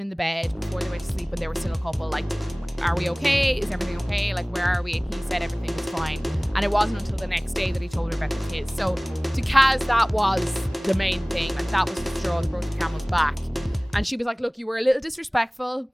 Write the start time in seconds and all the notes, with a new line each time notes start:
0.43 G#1, kick, closed hi-hat
0.62 snare, closed hi-hat
0.72 closed hi-hat
0.81 snare, closed hi-hat
1.00 D#1, closed hi-hat
1.09 kick
1.19 closed hi-hat
1.37 closed hi-hat
1.56 snare, closed hi-hat
1.66 kick
1.75 kick, closed hi-hat
1.93 G#1, kick, closed hi-hat
2.12 snare, closed hi-hat
2.31 snare, closed hi-hat
2.41 snare
2.50 D#1, closed hi-hat
2.69 closed hi-hat
2.78 snare
2.87 D#2, kick, closed hi-hat
2.97 snare
3.06 closed hi-hat
3.16 closed hi-hat
3.25 snare, closed hi-hat
3.34 kick
3.43 D#1, kick, closed hi-hat
3.62 snare, closed hi-hat
3.72 closed hi-hat
3.81 snare, closed hi-hat
3.99 A#1, closed hi-hat
4.09 kick
4.18 closed hi-hat
4.37 closed hi-hat
4.56 snare, closed hi-hat
4.66 kick
4.74 kick, closed hi-hat
4.93 D#1, kick, closed hi-hat
5.12 snare, closed hi-hat
5.31 snare, closed hi-hat
5.41 snare
5.50 A#1, closed hi-hat
5.68 snare, closed hi-hat
5.78 snare, closed hi-hat
5.87 snare, closed hi-hat
5.97 D#1, snare, closed hi-hat
6.06 closed hi-hat
6.16 closed hi-hat
6.25 D#2, snare, closed hi-hat
6.34 kick
6.43 G#1, kick, closed hi-hat
6.62 snare, closed hi-hat
6.72 closed hi-hat
6.81 snare, closed hi-hat
7.00 D#1, closed hi-hat
7.09 kick
7.18 closed hi-hat
7.37 closed hi-hat
7.56 snare, closed hi-hat
7.66 kick
7.75 kick, closed hi-hat
7.93 G#1, kick, closed hi-hat
8.12 snare, closed hi-hat
8.31 snare, closed hi-hat
8.41 snare
8.50 D#1, closed hi-hat
8.69 closed hi-hat
8.78 snare
8.87 D#2, kick, closed hi-hat
8.97 snare
9.06 closed hi-hat
9.16 closed hi-hat
9.24 snare, closed hi-hat
9.34 kick
9.43 D#1, kick, closed hi-hat
9.62 snare, closed hi-hat
9.72 closed hi-hat
9.81 snare, closed hi-hat
10.00 A#1, closed hi-hat
10.10 kick
10.18 closed hi-hat
10.37 snare, closed hi-hat
10.42 snare, closed hi-hat
10.47 snare, closed hi-hat
10.56 snare, closed hi-hat
10.66 kick
10.75 snare, closed hi-hat
10.85 snare, closed hi-hat
10.89 snare, closed hi-hat
10.93 D#1, kick, closed hi-hat
11.12 snare, closed hi-hat
11.31 snare, closed hi-hat
11.41 snare
11.50 A#1, snare, closed hi-hat
11.59 snare, closed hi-hat
11.69 snare, closed hi-hat
11.78 closed hi-hat
11.87 snare, closed hi-hat
11.97 D#1, snare, closed hi-hat
12.06 snare, closed hi-hat
12.16 snare, closed hi-hat
12.25 D#2, snare, closed hi-hat
12.43 G#1, kick, closed hi-hat
12.62 snare, closed hi-hat
12.72 closed hi-hat
12.81 snare, closed hi-hat
12.99 D#1, closed hi-hat
13.09 kick
13.18 closed hi-hat
13.37 closed hi-hat
13.56 snare, closed hi-hat
13.66 kick
13.75 kick, closed hi-hat
13.93 G#1, kick, closed hi-hat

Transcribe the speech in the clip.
in the bed before they went to sleep when they were still a couple like are we okay is everything okay like where are we and he said everything was fine and it wasn't until the next day that he told her about the kiss so to Kaz that was the main thing like that was the straw that broke the camel's back and she was like, "Look, you were a little disrespectful.